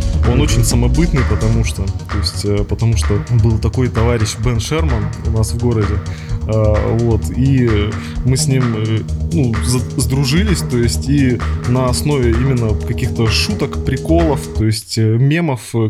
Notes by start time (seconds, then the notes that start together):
Already playing: D#3 A#3 C#5
0.01 D#1 F#2, closed hi-hat, open hi-hat, ride, shaker
0.13 D#2 D#3, snare, closed hi-hat, mid tom, shaker
0.24 D#2, kick, snare, clap, closed hi-hat, shaker
0.37 F#2, closed hi-hat
0.48 D#1 F#2, clap, open hi-hat, ride, shaker
0.60 closed hi-hat, shaker
0.71 D#1, kick, closed hi-hat, shaker
0.83 D#2, closed hi-hat, shaker
0.94 D#1 F#3, closed hi-hat, open hi-hat, ride, shaker
1.06 D#3, closed hi-hat, shaker
1.17 D#2, snare, clap, closed hi-hat, shaker
1.30 D#2, closed hi-hat, shaker
1.41 D#1, open hi-hat, ride, shaker
1.52 A#1 A#2, closed hi-hat, mid tom, shaker
1.64 D#2 D#3 A#3 A#4, closed hi-hat
1.76 D#2, closed hi-hat
1.87 F#2, closed hi-hat
1.99 D#3, closed hi-hat
2.10 D#2, clap, closed hi-hat
2.23 F#2, closed hi-hat
2.34 F#2, closed hi-hat
2.46 closed hi-hat
2.57 D#1, closed hi-hat
2.69 D#2, closed hi-hat
2.81 closed hi-hat
2.92 D#2, closed hi-hat
3.03 C#2, clap, closed hi-hat
3.16 D#3, closed hi-hat
3.27 closed hi-hat
3.39 D#2, closed hi-hat
3.50 D#2, closed hi-hat
3.62 D#2, closed hi-hat
3.73 F#2, closed hi-hat
3.85 D#3, closed hi-hat
3.96 D#2, clap, closed hi-hat
4.09 F#2, closed hi-hat
4.20 F#2, clap, closed hi-hat
4.32 closed hi-hat
4.43 D#1, closed hi-hat
4.55 D#2, closed hi-hat
4.67 closed hi-hat
4.78 D#2, closed hi-hat
4.89 C#2, clap, closed hi-hat
5.02 D#3, closed hi-hat
5.13 closed hi-hat
5.25 D#2, closed hi-hat
5.36 D#2, closed hi-hat
5.48 D#2, closed hi-hat
5.59 F#2, closed hi-hat
5.71 D#3, closed hi-hat
5.82 D#2, clap, closed hi-hat
5.95 F#2, closed hi-hat
6.06 F#2, closed hi-hat
6.18 closed hi-hat
6.29 D#1, closed hi-hat
6.41 D#2, closed hi-hat
6.53 closed hi-hat
6.64 D#2, closed hi-hat
6.75 C#2, clap, closed hi-hat
6.88 D#3, closed hi-hat
6.99 closed hi-hat
7.11 D#2, closed hi-hat
7.22 D#2, closed hi-hat
7.34 D#2, closed hi-hat
7.46 F#2, closed hi-hat
7.57 D#3, closed hi-hat
7.69 D#2, clap, closed hi-hat
7.81 F#2, closed hi-hat
7.92 F#2, clap, closed hi-hat
8.04 closed hi-hat
8.15 D#1, closed hi-hat
8.27 D#2, closed hi-hat
8.39 D#3, closed hi-hat
8.50 D#3, closed hi-hat
8.62 A#2, clap, closed hi-hat
8.74 A#2, closed hi-hat
8.85 G#2, closed hi-hat
8.97 F#2, closed hi-hat
9.08 D#2 G#4, closed hi-hat, shaker
9.20 D#2, closed hi-hat
9.31 F#2, closed hi-hat, shaker
9.43 D#3, closed hi-hat, shaker
9.55 D#2, clap, closed hi-hat, shaker
9.67 F#2, closed hi-hat
9.78 F#2, closed hi-hat, shaker
9.90 closed hi-hat, shaker
10.01 D#2, closed hi-hat, shaker
10.13 D#2, closed hi-hat
10.25 closed hi-hat, shaker
10.36 D#2, closed hi-hat, shaker
10.48 C#2, clap, closed hi-hat, shaker
10.60 D#3, closed hi-hat
10.71 closed hi-hat, shaker
10.83 D#2, closed hi-hat, shaker
10.94 D#2, closed hi-hat, shaker
11.06 D#2, closed hi-hat
11.18 F#2, closed hi-hat, shaker
11.30 D#3, closed hi-hat, shaker
11.41 D#2, clap, closed hi-hat, shaker
11.53 F#2, closed hi-hat
11.64 F#2, clap, closed hi-hat, shaker
11.76 closed hi-hat, shaker
11.87 D#2, closed hi-hat, shaker
11.99 D#2, closed hi-hat
12.11 closed hi-hat, shaker
12.23 D#2, closed hi-hat, shaker
12.34 C#2, clap, closed hi-hat, shaker
12.46 D#3, closed hi-hat
12.57 closed hi-hat, shaker
12.69 D#2, closed hi-hat, shaker
12.80 D#2, closed hi-hat, shaker
12.92 D#2, closed hi-hat
13.04 F#2, closed hi-hat, shaker
13.16 D#3, closed hi-hat, shaker
13.27 D#2, clap, closed hi-hat, shaker
13.39 F#2, closed hi-hat
13.49 F#2, closed hi-hat, shaker
13.62 closed hi-hat, shaker
13.74 D#2, closed hi-hat, shaker
13.85 D#2, closed hi-hat
13.97 closed hi-hat, shaker
14.09 D#2, closed hi-hat, shaker
14.20 C#2, clap, closed hi-hat, shaker
14.32 D#3, closed hi-hat
14.43 closed hi-hat, shaker
14.55 D#2, closed hi-hat, shaker